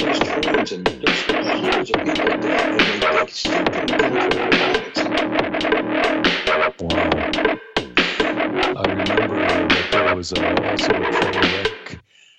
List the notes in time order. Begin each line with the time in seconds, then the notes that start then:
0.00 D#1
0.21 kick
0.43 D#1, closed hi-hat
0.54 cross-stick
0.86 kick, cross-stick, open hi-hat
1.08 snare, clap
1.29 D#1, cross-stick, closed hi-hat
1.62 F#1
1.72 closed hi-hat
1.94 D#1, kick
2.15 closed hi-hat
2.27 cross-stick
2.37 D#1
2.59 cross-stick, open hi-hat
2.80 snare, clap
3.02 D#2, closed hi-hat
3.45 D#1, closed hi-hat
3.66 kick
3.88 D#1, closed hi-hat
3.99 cross-stick
4.10 F#1
4.31 kick, cross-stick, open hi-hat
4.53 snare, clap
4.74 cross-stick, closed hi-hat
4.96 D#1
5.07 D#1
5.18 closed hi-hat
5.39 D#1, kick
5.61 closed hi-hat
5.72 cross-stick
5.82 D#1
6.04 cross-stick, open hi-hat
6.25 snare, clap
6.47 D#2, closed hi-hat
6.90 D#1, closed hi-hat
7.12 kick
7.33 D#1, closed hi-hat
7.45 cross-stick
7.76 kick, cross-stick, open hi-hat
7.98 snare, clap
8.20 D#1, cross-stick, closed hi-hat
8.53 F#1
8.63 closed hi-hat
8.84 D#1, kick
9.06 closed hi-hat
9.17 cross-stick
9.28 D#1
9.49 cross-stick, open hi-hat
9.71 snare, clap
9.92 D#2, closed hi-hat
10.36 D#1, closed hi-hat
10.57 kick
10.79 D#1, closed hi-hat
10.90 kick, cross-stick
11.00 A#1
11.22 kick, cross-stick, open hi-hat
11.33 closed hi-hat
11.43 snare, clap
11.65 cross-stick, closed hi-hat